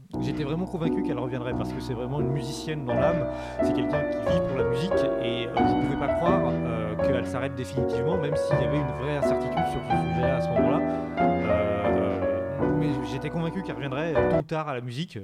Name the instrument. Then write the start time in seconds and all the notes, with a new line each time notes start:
upright piano
0.13 B1
0.84 B3 D4 F#4
1.51 B1
2.18 A#3 E4 F#4
2.89 B1 D5
2.97 E5
3.02 D5
3.59 B3 D4 F#4 E5
3.93 D5
4.26 A#1 C#5
4.59 A#4
4.91 C#4 E4 G4 C#5
5.57 B1 B3 D4 F#4 F#5
6.08 E5
6.26 E2 B3 E4 G4 D5
6.99 F#2 C#5
7.77 A#3 C#4 F#4
7.93 A#4
8.12 B4
8.32 C#5
8.51 D2 D5
9.22 B3 F#4 E5
9.57 F#5
9.90 E2 G5
10.23 D5
10.56 B3 D4 G4 E5
11.17 F2 B3 C#4 G#4 F5
11.50 D#5
11.84 F#2 A#3 E4 F#4 D5
12.22 C#5
12.59 B1 B3 D4 F#4 B4
14.15 B1 F#4 B4 D5
14.33 E5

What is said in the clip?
j'étais vraiment convaincu qu'elle reviendrait parce que c'est vraiment une musicienne dans l'âme. C'est quelqu'un qui vit pour la musique et euh, je pouvais pas croire qu'elle s'arrête définitivement, même s'il y avait une vraie incertitude sur ce sujet-là à ce moment-là. Mais j'étais convaincu qu'elle reviendrait tôt ou tard à la musique.